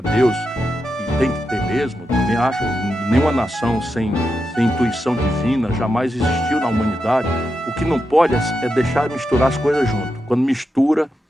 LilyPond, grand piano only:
\new Staff \with { instrumentName = "Grand piano" } { \clef bass \time 4/4 \key a \major \tempo 4 = 116 <a,, a, e a cis' a'>8 r8 <e,, e, e a cis' a'>8 r8 <d, d fis a d' a'>8 r8 <a,, a, fis a d' a'>8 r8 | <b,, b, fis b dis' a'>8 r8 <fis,, fis, fis b dis' a'>8 r8 <e, e b cis' gis'>8 r8 <b,, b, e b cis' gis'>8 r32 cis,32 d,32 dis,32 | <e, e a cis' g'>8 r8 <e, e a cis' g'>8 r8 <d, d fis a d' a'>8 r8 <a,, a, fis a d' a'>8 r8 | <e, e a cis' a'>8 r8 <e, e a cis' a'>8 r8 <e, e gis b fis'>8 r8 <b,, b, e gis b fis'>8 r8 |
<a,, a, e a cis' a'>8 r8 <e,, e, e a cis' a'>8 r8 <d, d e a d' fis'>8 r8 <a,, a, e a d' fis'>8 r8 | }